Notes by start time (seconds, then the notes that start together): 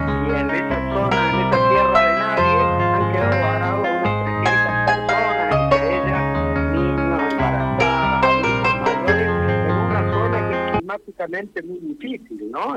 Already playing: C#3 C#4 D#4 G#4
0.08 C#2 G#3
0.29 C#4
0.49 D#4
0.70 C2 C3 E4
0.92 G3
1.02 A#1
1.11 C2 E4 A#4
1.32 C2 G3
1.52 A#1 C4 C5
1.74 C2 G3
1.95 C4 E5
2.17 E4
2.37 F1 F3 F4 C5
2.59 G#3
2.69 F1
2.79 G#1 F4
3.00 G#1 G#3
3.21 G1 A#3
3.32 C4
3.42 G#1 G#3
3.64 C4
3.84 F4
4.05 G#1 G#3 C5
4.27 D#4
4.36 G#1
4.46 A#1 C5 G#5
4.69 A#1 D#4
4.87 G#4 G#5
5.09 D#4 F5
5.30 G#4
5.51 C#2 C#3 D#5
5.71 C#3 D#4 C#5
5.93 G#3
6.04 C#2
6.14 C#2 D#4
6.35 D#2 G#3
6.56 D#2 C#4
6.77 C#2 G#3
6.98 C#4
7.19 D#4
7.39 C2 C3 E4
7.60 G3
7.71 A#1
7.80 C2 E4 A#4
8.02 C2 G3
8.23 C4 C5
8.43 A#1 G3 A#4
8.64 C4 C5
8.86 E4 A#4
9.07 F1 F2 C4 G#4
9.28 F3
9.38 F1
9.48 G#1 C4
9.69 G#1 F3
9.91 G1 G#3
10.12 G#1 F3
10.33 G#3
10.53 C4
10.74 G#1 G#3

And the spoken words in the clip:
y en esa zona, en esa tierra de nadie, han quedado varados unas 300 personas, entre ellas niños, embarazadas, adultos mayores, en una zona que es climáticamente muy difícil, ¿no?